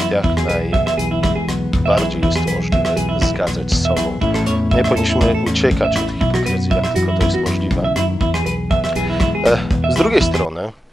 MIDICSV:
0, 0, Header, 1, 6, 480
1, 0, Start_track
1, 0, Key_signature, 4, "major"
1, 0, Tempo, 498339
1, 229, Time_signature, 4, 2, 24, 8
1, 10067, End_track
2, 0, Start_track
2, 0, Title_t, "Clean electric guitar"
2, 0, Program_c, 0, 27
2, 227, Note_on_c, 0, 64, 73
2, 304, Note_off_c, 0, 64, 0
2, 357, Note_on_c, 0, 68, 64
2, 427, Note_off_c, 0, 68, 0
2, 467, Note_on_c, 0, 71, 74
2, 544, Note_off_c, 0, 71, 0
2, 702, Note_on_c, 0, 76, 75
2, 781, Note_off_c, 0, 76, 0
2, 831, Note_on_c, 0, 76, 60
2, 901, Note_off_c, 0, 76, 0
2, 939, Note_on_c, 0, 68, 70
2, 1018, Note_off_c, 0, 68, 0
2, 1071, Note_on_c, 0, 64, 58
2, 1142, Note_off_c, 0, 64, 0
2, 1184, Note_on_c, 0, 64, 76
2, 1261, Note_off_c, 0, 64, 0
2, 1305, Note_on_c, 0, 68, 59
2, 1377, Note_off_c, 0, 68, 0
2, 1787, Note_on_c, 0, 76, 68
2, 1858, Note_off_c, 0, 76, 0
2, 1903, Note_on_c, 0, 64, 67
2, 1980, Note_off_c, 0, 64, 0
2, 2145, Note_on_c, 0, 64, 71
2, 2221, Note_off_c, 0, 64, 0
2, 2274, Note_on_c, 0, 68, 61
2, 2342, Note_off_c, 0, 68, 0
2, 2386, Note_on_c, 0, 71, 72
2, 2462, Note_off_c, 0, 71, 0
2, 2623, Note_on_c, 0, 76, 70
2, 2699, Note_off_c, 0, 76, 0
2, 2746, Note_on_c, 0, 76, 60
2, 2817, Note_off_c, 0, 76, 0
2, 2856, Note_on_c, 0, 68, 66
2, 2934, Note_off_c, 0, 68, 0
2, 2974, Note_on_c, 0, 64, 63
2, 3048, Note_off_c, 0, 64, 0
2, 3095, Note_on_c, 0, 64, 79
2, 3174, Note_off_c, 0, 64, 0
2, 3708, Note_on_c, 0, 76, 63
2, 3778, Note_off_c, 0, 76, 0
2, 3818, Note_on_c, 0, 64, 68
2, 3895, Note_off_c, 0, 64, 0
2, 4058, Note_on_c, 0, 64, 80
2, 4135, Note_off_c, 0, 64, 0
2, 4180, Note_on_c, 0, 69, 62
2, 4252, Note_off_c, 0, 69, 0
2, 4302, Note_on_c, 0, 73, 65
2, 4378, Note_off_c, 0, 73, 0
2, 4541, Note_on_c, 0, 76, 74
2, 4617, Note_off_c, 0, 76, 0
2, 4667, Note_on_c, 0, 76, 61
2, 4737, Note_off_c, 0, 76, 0
2, 4777, Note_on_c, 0, 69, 73
2, 4855, Note_off_c, 0, 69, 0
2, 4908, Note_on_c, 0, 64, 65
2, 4977, Note_off_c, 0, 64, 0
2, 5021, Note_on_c, 0, 64, 74
2, 5097, Note_off_c, 0, 64, 0
2, 5148, Note_on_c, 0, 69, 61
2, 5218, Note_off_c, 0, 69, 0
2, 5630, Note_on_c, 0, 76, 61
2, 5699, Note_off_c, 0, 76, 0
2, 5740, Note_on_c, 0, 64, 67
2, 5817, Note_off_c, 0, 64, 0
2, 5979, Note_on_c, 0, 64, 77
2, 6056, Note_off_c, 0, 64, 0
2, 6104, Note_on_c, 0, 66, 60
2, 6175, Note_off_c, 0, 66, 0
2, 6220, Note_on_c, 0, 71, 72
2, 6297, Note_off_c, 0, 71, 0
2, 6464, Note_on_c, 0, 76, 76
2, 6540, Note_off_c, 0, 76, 0
2, 6590, Note_on_c, 0, 76, 61
2, 6659, Note_off_c, 0, 76, 0
2, 6699, Note_on_c, 0, 66, 72
2, 6776, Note_off_c, 0, 66, 0
2, 6824, Note_on_c, 0, 64, 61
2, 6895, Note_off_c, 0, 64, 0
2, 6940, Note_on_c, 0, 64, 78
2, 7017, Note_off_c, 0, 64, 0
2, 7070, Note_on_c, 0, 66, 64
2, 7139, Note_off_c, 0, 66, 0
2, 7556, Note_on_c, 0, 76, 65
2, 7624, Note_off_c, 0, 76, 0
2, 7675, Note_on_c, 0, 64, 71
2, 7748, Note_off_c, 0, 64, 0
2, 7909, Note_on_c, 0, 64, 79
2, 7984, Note_off_c, 0, 64, 0
2, 8034, Note_on_c, 0, 68, 62
2, 8103, Note_off_c, 0, 68, 0
2, 8147, Note_on_c, 0, 71, 68
2, 8223, Note_off_c, 0, 71, 0
2, 8386, Note_on_c, 0, 76, 76
2, 8462, Note_off_c, 0, 76, 0
2, 8513, Note_on_c, 0, 76, 59
2, 8582, Note_off_c, 0, 76, 0
2, 8633, Note_on_c, 0, 68, 68
2, 8707, Note_off_c, 0, 68, 0
2, 8762, Note_on_c, 0, 64, 58
2, 8829, Note_off_c, 0, 64, 0
2, 8872, Note_on_c, 0, 64, 75
2, 8947, Note_off_c, 0, 64, 0
2, 9003, Note_on_c, 0, 68, 65
2, 9070, Note_off_c, 0, 68, 0
2, 9477, Note_on_c, 0, 76, 65
2, 9546, Note_off_c, 0, 76, 0
2, 9594, Note_on_c, 0, 64, 71
2, 9669, Note_off_c, 0, 64, 0
2, 9831, Note_on_c, 0, 64, 76
2, 9907, Note_off_c, 0, 64, 0
2, 9961, Note_on_c, 0, 68, 63
2, 10030, Note_off_c, 0, 68, 0
2, 10067, End_track
3, 0, Start_track
3, 0, Title_t, "Clean electric guitar"
3, 0, Program_c, 1, 27
3, 0, Note_on_c, 1, 42, 57
3, 0, Note_on_c, 1, 52, 54
3, 0, Note_on_c, 1, 59, 53
3, 204, Note_off_c, 1, 42, 0
3, 204, Note_off_c, 1, 52, 0
3, 204, Note_off_c, 1, 59, 0
3, 231, Note_on_c, 1, 40, 62
3, 480, Note_on_c, 1, 68, 54
3, 714, Note_on_c, 1, 59, 51
3, 948, Note_on_c, 1, 52, 59
3, 1189, Note_on_c, 1, 56, 58
3, 1416, Note_off_c, 1, 59, 0
3, 1428, Note_on_c, 1, 59, 51
3, 1660, Note_on_c, 1, 47, 58
3, 1901, Note_off_c, 1, 68, 0
3, 1913, Note_on_c, 1, 68, 52
3, 2113, Note_off_c, 1, 47, 0
3, 2117, Note_off_c, 1, 56, 0
3, 2120, Note_off_c, 1, 68, 0
3, 2138, Note_off_c, 1, 40, 0
3, 2150, Note_on_c, 1, 40, 66
3, 2385, Note_on_c, 1, 68, 54
3, 2619, Note_off_c, 1, 59, 0
3, 2631, Note_on_c, 1, 59, 52
3, 2860, Note_off_c, 1, 52, 0
3, 2864, Note_on_c, 1, 52, 54
3, 3345, Note_off_c, 1, 59, 0
3, 3359, Note_on_c, 1, 59, 50
3, 3584, Note_on_c, 1, 47, 60
3, 3816, Note_off_c, 1, 68, 0
3, 3828, Note_on_c, 1, 68, 54
3, 4034, Note_off_c, 1, 47, 0
3, 4036, Note_off_c, 1, 68, 0
3, 4053, Note_on_c, 1, 45, 64
3, 4060, Note_off_c, 1, 52, 0
3, 4063, Note_off_c, 1, 40, 0
3, 4063, Note_on_c, 1, 52, 57
3, 4067, Note_on_c, 1, 57, 55
3, 4069, Note_off_c, 1, 59, 0
3, 4074, Note_on_c, 1, 61, 55
3, 4085, Note_on_c, 1, 64, 63
3, 4317, Note_off_c, 1, 64, 0
3, 4321, Note_on_c, 1, 64, 55
3, 4535, Note_off_c, 1, 61, 0
3, 4547, Note_on_c, 1, 61, 53
3, 4787, Note_off_c, 1, 52, 0
3, 4791, Note_on_c, 1, 52, 51
3, 5023, Note_off_c, 1, 57, 0
3, 5032, Note_on_c, 1, 57, 59
3, 5258, Note_off_c, 1, 61, 0
3, 5270, Note_on_c, 1, 61, 49
3, 5497, Note_on_c, 1, 40, 53
3, 5744, Note_off_c, 1, 64, 0
3, 5748, Note_on_c, 1, 64, 56
3, 5957, Note_off_c, 1, 61, 0
3, 5958, Note_off_c, 1, 57, 0
3, 5976, Note_off_c, 1, 45, 0
3, 5978, Note_off_c, 1, 40, 0
3, 5981, Note_on_c, 1, 47, 62
3, 6221, Note_off_c, 1, 64, 0
3, 6225, Note_on_c, 1, 66, 55
3, 6254, Note_off_c, 1, 52, 0
3, 6460, Note_off_c, 1, 66, 0
3, 6464, Note_on_c, 1, 64, 60
3, 6701, Note_off_c, 1, 47, 0
3, 6702, Note_on_c, 1, 52, 51
3, 6945, Note_on_c, 1, 59, 57
3, 7182, Note_off_c, 1, 64, 0
3, 7186, Note_on_c, 1, 64, 59
3, 7428, Note_on_c, 1, 49, 56
3, 7665, Note_off_c, 1, 49, 0
3, 7666, Note_off_c, 1, 52, 0
3, 7669, Note_on_c, 1, 51, 56
3, 7906, Note_off_c, 1, 51, 0
3, 7914, Note_on_c, 1, 40, 61
3, 8153, Note_off_c, 1, 64, 0
3, 8157, Note_on_c, 1, 68, 52
3, 8394, Note_off_c, 1, 59, 0
3, 8394, Note_on_c, 1, 59, 51
3, 8626, Note_on_c, 1, 52, 53
3, 8876, Note_on_c, 1, 56, 57
3, 9107, Note_off_c, 1, 59, 0
3, 9118, Note_on_c, 1, 59, 51
3, 9347, Note_on_c, 1, 47, 53
3, 9586, Note_off_c, 1, 68, 0
3, 9597, Note_on_c, 1, 68, 53
3, 9800, Note_off_c, 1, 47, 0
3, 9805, Note_off_c, 1, 56, 0
3, 9805, Note_off_c, 1, 68, 0
3, 9815, Note_off_c, 1, 40, 0
3, 9826, Note_on_c, 1, 40, 65
3, 10067, Note_off_c, 1, 40, 0
3, 10067, Note_off_c, 1, 52, 0
3, 10067, Note_off_c, 1, 59, 0
3, 10067, End_track
4, 0, Start_track
4, 0, Title_t, "Fingered electric bass"
4, 0, Program_c, 2, 33
4, 231, Note_on_c, 2, 40, 89
4, 412, Note_off_c, 2, 40, 0
4, 472, Note_on_c, 2, 35, 76
4, 834, Note_off_c, 2, 35, 0
4, 942, Note_on_c, 2, 35, 78
4, 1307, Note_off_c, 2, 35, 0
4, 1421, Note_on_c, 2, 35, 71
4, 1605, Note_off_c, 2, 35, 0
4, 1672, Note_on_c, 2, 40, 85
4, 1851, Note_off_c, 2, 40, 0
4, 1910, Note_on_c, 2, 35, 76
4, 2090, Note_off_c, 2, 35, 0
4, 2147, Note_on_c, 2, 40, 99
4, 2327, Note_off_c, 2, 40, 0
4, 2383, Note_on_c, 2, 35, 72
4, 2747, Note_off_c, 2, 35, 0
4, 2860, Note_on_c, 2, 35, 86
4, 3225, Note_off_c, 2, 35, 0
4, 3341, Note_on_c, 2, 35, 77
4, 3523, Note_off_c, 2, 35, 0
4, 3582, Note_on_c, 2, 40, 81
4, 3763, Note_off_c, 2, 40, 0
4, 3811, Note_on_c, 2, 35, 69
4, 3997, Note_off_c, 2, 35, 0
4, 4061, Note_on_c, 2, 33, 100
4, 4243, Note_off_c, 2, 33, 0
4, 4302, Note_on_c, 2, 40, 79
4, 4666, Note_off_c, 2, 40, 0
4, 4772, Note_on_c, 2, 40, 92
4, 5139, Note_off_c, 2, 40, 0
4, 5258, Note_on_c, 2, 40, 71
4, 5441, Note_off_c, 2, 40, 0
4, 5502, Note_on_c, 2, 33, 81
4, 5683, Note_off_c, 2, 33, 0
4, 5736, Note_on_c, 2, 33, 72
4, 5920, Note_off_c, 2, 33, 0
4, 5985, Note_on_c, 2, 35, 97
4, 6165, Note_off_c, 2, 35, 0
4, 6227, Note_on_c, 2, 42, 78
4, 6590, Note_off_c, 2, 42, 0
4, 6700, Note_on_c, 2, 42, 84
4, 7065, Note_off_c, 2, 42, 0
4, 7187, Note_on_c, 2, 42, 71
4, 7367, Note_off_c, 2, 42, 0
4, 7427, Note_on_c, 2, 35, 81
4, 7608, Note_off_c, 2, 35, 0
4, 7663, Note_on_c, 2, 42, 72
4, 7845, Note_off_c, 2, 42, 0
4, 7906, Note_on_c, 2, 40, 87
4, 8087, Note_off_c, 2, 40, 0
4, 8147, Note_on_c, 2, 35, 73
4, 8512, Note_off_c, 2, 35, 0
4, 8624, Note_on_c, 2, 35, 84
4, 8990, Note_off_c, 2, 35, 0
4, 9107, Note_on_c, 2, 35, 77
4, 9289, Note_off_c, 2, 35, 0
4, 9348, Note_on_c, 2, 40, 81
4, 9531, Note_off_c, 2, 40, 0
4, 9590, Note_on_c, 2, 35, 73
4, 9772, Note_off_c, 2, 35, 0
4, 9834, Note_on_c, 2, 40, 98
4, 10015, Note_off_c, 2, 40, 0
4, 10067, End_track
5, 0, Start_track
5, 0, Title_t, "Muted clean electric guitar strokes"
5, 3114, Note_on_c, 9, 29, 57
5, 3210, Note_off_c, 9, 29, 0
5, 3220, Note_on_c, 9, 29, 64
5, 3316, Note_off_c, 9, 29, 0
5, 10067, End_track
6, 0, Start_track
6, 0, Title_t, "Drums"
6, 233, Note_on_c, 9, 36, 73
6, 329, Note_off_c, 9, 36, 0
6, 357, Note_on_c, 9, 37, 60
6, 453, Note_off_c, 9, 37, 0
6, 476, Note_on_c, 9, 42, 41
6, 572, Note_off_c, 9, 42, 0
6, 713, Note_on_c, 9, 36, 78
6, 810, Note_off_c, 9, 36, 0
6, 837, Note_on_c, 9, 37, 57
6, 934, Note_off_c, 9, 37, 0
6, 956, Note_on_c, 9, 42, 45
6, 1052, Note_off_c, 9, 42, 0
6, 1189, Note_on_c, 9, 37, 62
6, 1191, Note_on_c, 9, 36, 83
6, 1285, Note_off_c, 9, 37, 0
6, 1288, Note_off_c, 9, 36, 0
6, 1431, Note_on_c, 9, 37, 58
6, 1431, Note_on_c, 9, 42, 40
6, 1527, Note_off_c, 9, 37, 0
6, 1527, Note_off_c, 9, 42, 0
6, 1670, Note_on_c, 9, 36, 83
6, 1766, Note_off_c, 9, 36, 0
6, 1903, Note_on_c, 9, 37, 69
6, 1903, Note_on_c, 9, 42, 49
6, 1999, Note_off_c, 9, 37, 0
6, 1999, Note_off_c, 9, 42, 0
6, 2148, Note_on_c, 9, 36, 71
6, 2244, Note_off_c, 9, 36, 0
6, 2269, Note_on_c, 9, 37, 64
6, 2365, Note_off_c, 9, 37, 0
6, 2382, Note_on_c, 9, 42, 46
6, 2478, Note_off_c, 9, 42, 0
6, 2624, Note_on_c, 9, 36, 81
6, 2720, Note_off_c, 9, 36, 0
6, 2743, Note_on_c, 9, 37, 59
6, 2840, Note_off_c, 9, 37, 0
6, 2861, Note_on_c, 9, 42, 44
6, 2957, Note_off_c, 9, 42, 0
6, 3099, Note_on_c, 9, 37, 62
6, 3103, Note_on_c, 9, 36, 82
6, 3196, Note_off_c, 9, 37, 0
6, 3199, Note_off_c, 9, 36, 0
6, 3341, Note_on_c, 9, 37, 59
6, 3341, Note_on_c, 9, 42, 42
6, 3437, Note_off_c, 9, 37, 0
6, 3437, Note_off_c, 9, 42, 0
6, 3583, Note_on_c, 9, 36, 81
6, 3679, Note_off_c, 9, 36, 0
6, 3820, Note_on_c, 9, 37, 64
6, 3820, Note_on_c, 9, 42, 48
6, 3916, Note_off_c, 9, 37, 0
6, 3916, Note_off_c, 9, 42, 0
6, 4061, Note_on_c, 9, 36, 70
6, 4157, Note_off_c, 9, 36, 0
6, 4184, Note_on_c, 9, 37, 60
6, 4280, Note_off_c, 9, 37, 0
6, 4299, Note_on_c, 9, 42, 44
6, 4396, Note_off_c, 9, 42, 0
6, 4540, Note_on_c, 9, 36, 79
6, 4636, Note_off_c, 9, 36, 0
6, 4665, Note_on_c, 9, 37, 60
6, 4761, Note_off_c, 9, 37, 0
6, 4784, Note_on_c, 9, 42, 42
6, 4880, Note_off_c, 9, 42, 0
6, 5017, Note_on_c, 9, 37, 67
6, 5021, Note_on_c, 9, 36, 89
6, 5114, Note_off_c, 9, 37, 0
6, 5117, Note_off_c, 9, 36, 0
6, 5264, Note_on_c, 9, 37, 57
6, 5264, Note_on_c, 9, 42, 41
6, 5360, Note_off_c, 9, 37, 0
6, 5360, Note_off_c, 9, 42, 0
6, 5502, Note_on_c, 9, 36, 79
6, 5598, Note_off_c, 9, 36, 0
6, 5739, Note_on_c, 9, 37, 68
6, 5739, Note_on_c, 9, 42, 52
6, 5835, Note_off_c, 9, 37, 0
6, 5835, Note_off_c, 9, 42, 0
6, 5983, Note_on_c, 9, 36, 77
6, 6079, Note_off_c, 9, 36, 0
6, 6105, Note_on_c, 9, 37, 61
6, 6201, Note_off_c, 9, 37, 0
6, 6226, Note_on_c, 9, 42, 48
6, 6322, Note_off_c, 9, 42, 0
6, 6464, Note_on_c, 9, 36, 76
6, 6560, Note_off_c, 9, 36, 0
6, 6584, Note_on_c, 9, 37, 55
6, 6681, Note_off_c, 9, 37, 0
6, 6703, Note_on_c, 9, 42, 46
6, 6799, Note_off_c, 9, 42, 0
6, 6942, Note_on_c, 9, 37, 61
6, 6944, Note_on_c, 9, 36, 84
6, 7038, Note_off_c, 9, 37, 0
6, 7040, Note_off_c, 9, 36, 0
6, 7186, Note_on_c, 9, 37, 58
6, 7186, Note_on_c, 9, 42, 46
6, 7282, Note_off_c, 9, 37, 0
6, 7282, Note_off_c, 9, 42, 0
6, 7425, Note_on_c, 9, 36, 78
6, 7521, Note_off_c, 9, 36, 0
6, 7667, Note_on_c, 9, 37, 61
6, 7667, Note_on_c, 9, 42, 52
6, 7763, Note_off_c, 9, 37, 0
6, 7763, Note_off_c, 9, 42, 0
6, 7905, Note_on_c, 9, 36, 74
6, 8002, Note_off_c, 9, 36, 0
6, 8034, Note_on_c, 9, 37, 65
6, 8131, Note_off_c, 9, 37, 0
6, 8152, Note_on_c, 9, 42, 44
6, 8248, Note_off_c, 9, 42, 0
6, 8388, Note_on_c, 9, 36, 78
6, 8484, Note_off_c, 9, 36, 0
6, 8513, Note_on_c, 9, 37, 54
6, 8609, Note_off_c, 9, 37, 0
6, 8626, Note_on_c, 9, 42, 41
6, 8722, Note_off_c, 9, 42, 0
6, 8860, Note_on_c, 9, 37, 64
6, 8866, Note_on_c, 9, 36, 83
6, 8957, Note_off_c, 9, 37, 0
6, 8962, Note_off_c, 9, 36, 0
6, 9108, Note_on_c, 9, 37, 56
6, 9108, Note_on_c, 9, 42, 41
6, 9204, Note_off_c, 9, 37, 0
6, 9204, Note_off_c, 9, 42, 0
6, 9349, Note_on_c, 9, 36, 82
6, 9445, Note_off_c, 9, 36, 0
6, 9592, Note_on_c, 9, 37, 65
6, 9592, Note_on_c, 9, 42, 46
6, 9689, Note_off_c, 9, 37, 0
6, 9689, Note_off_c, 9, 42, 0
6, 9833, Note_on_c, 9, 36, 71
6, 9929, Note_off_c, 9, 36, 0
6, 9958, Note_on_c, 9, 37, 62
6, 10054, Note_off_c, 9, 37, 0
6, 10067, End_track
0, 0, End_of_file